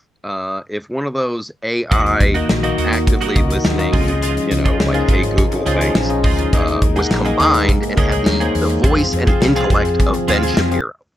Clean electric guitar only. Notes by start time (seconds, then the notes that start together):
1.91 A#3 D#4 F#4
2.06 muted clean electric guitar stroke
2.20 muted clean electric guitar stroke
2.34 A#3 D#4 F#4
2.49 muted clean electric guitar stroke
2.63 A#3 D#4 F#4
2.78 A#3 D#4 F#4
2.92 muted clean electric guitar stroke
3.07 muted clean electric guitar stroke
3.21 A#3 D#4 F#4
3.35 muted clean electric guitar stroke
3.50 muted clean electric guitar stroke
3.64 muted clean electric guitar stroke
3.79 muted clean electric guitar stroke
3.93 G#3 D#4 F4
4.07 G#3 D#4 F4
4.22 G#3 D#4 F4
4.36 muted clean electric guitar stroke
4.51 muted clean electric guitar stroke
4.65 G#3 D#4 F4
4.80 muted clean electric guitar stroke
4.94 G#3 D#4 F4
5.08 G#3 D#4 F4
5.23 muted clean electric guitar stroke
5.37 muted clean electric guitar stroke
5.52 muted clean electric guitar stroke
5.66 G#3 D#4 F4
5.81 G#3 D#4 F4
5.95 muted clean electric guitar stroke
6.10 muted clean electric guitar stroke
6.24 G#3 D#4 F4
6.38 G#3 D#4 F4
6.53 A#3 D#4 G#4
6.67 muted clean electric guitar stroke
6.82 muted clean electric guitar stroke
6.96 A#3 D#4 G#4
7.11 muted clean electric guitar stroke
7.25 A#3 D#4 G#4
7.39 A#3 D#4 G#4
7.54 muted clean electric guitar stroke
7.68 muted clean electric guitar stroke
7.83 muted clean electric guitar stroke
7.97 A#3 D#4 G#4
8.11 A#3 D#4 G#4
8.26 muted clean electric guitar stroke
8.40 A#3 D#4 G#4
8.55 muted clean electric guitar stroke
8.69 muted clean electric guitar stroke
8.83 C4 F4 G#4
8.98 muted clean electric guitar stroke
9.12 muted clean electric guitar stroke
9.27 C4 F4 G#4
9.41 muted clean electric guitar stroke
9.56 C4 F4 G#4
9.70 C4 F4 G#4
9.85 muted clean electric guitar stroke
9.99 muted clean electric guitar stroke
10.14 muted clean electric guitar stroke
10.28 C4 F4 G#4
10.42 C4 F4 G#4
10.57 muted clean electric guitar stroke
10.71 muted clean electric guitar stroke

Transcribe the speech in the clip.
Uh, if one of those AI actively listening, you know, like Hey Google things, uh, was combined and had the the voice and intellect of Ben Shapiro,